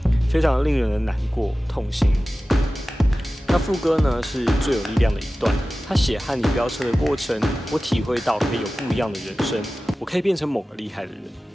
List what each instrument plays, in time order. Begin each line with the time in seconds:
0.05 analog synth bass A#1
2.02 kick, closed hi-hat
2.15 closed hi-hat
2.26 open hi-hat
2.39 closed hi-hat
2.51 kick, snare, closed hi-hat
2.64 closed hi-hat
2.76 open hi-hat
2.89 finger snap, closed hi-hat
3.00 kick, closed hi-hat
3.13 finger snap, closed hi-hat
3.25 open hi-hat
3.38 closed hi-hat
3.49 kick, snare, closed hi-hat
3.62 closed hi-hat
3.74 open hi-hat
3.87 closed hi-hat
3.98 kick, closed hi-hat
4.11 closed hi-hat
4.23 finger snap, open hi-hat
4.36 closed hi-hat
4.48 kick, snare, closed hi-hat
4.61 snare, closed hi-hat
4.72 open hi-hat
4.85 finger snap, closed hi-hat
4.97 kick, closed hi-hat
5.10 closed hi-hat
5.21 open hi-hat
5.34 closed hi-hat
5.46 kick, snare, closed hi-hat
5.59 closed hi-hat
5.71 open hi-hat
5.84 closed hi-hat
5.95 kick, closed hi-hat
6.08 closed hi-hat
6.20 open hi-hat
6.33 closed hi-hat
6.44 kick, snare, closed hi-hat
6.57 closed hi-hat
6.69 open hi-hat
6.82 finger snap, closed hi-hat
6.93 kick, closed hi-hat
7.07 finger snap, closed hi-hat
7.18 open hi-hat
7.31 closed hi-hat
7.43 kick, snare, closed hi-hat
7.56 closed hi-hat
7.67 open hi-hat
7.80 closed hi-hat
7.92 kick, closed hi-hat
8.05 closed hi-hat
8.17 finger snap, open hi-hat
8.30 closed hi-hat
8.41 kick, snare, closed hi-hat
8.54 snare, closed hi-hat
8.66 open hi-hat
8.79 finger snap, closed hi-hat
8.90 kick, closed hi-hat
9.03 closed hi-hat
9.15 open hi-hat
9.28 closed hi-hat
9.39 kick, snare, closed hi-hat
9.52 closed hi-hat
9.64 open hi-hat
9.77 closed hi-hat
9.89 kick, closed hi-hat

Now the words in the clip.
非常令人的难过痛心。那副歌呢是最有力量的一段，他写和你飙车的过程，我体会到可以有不一样的人生，我可以变成某个厉害的人。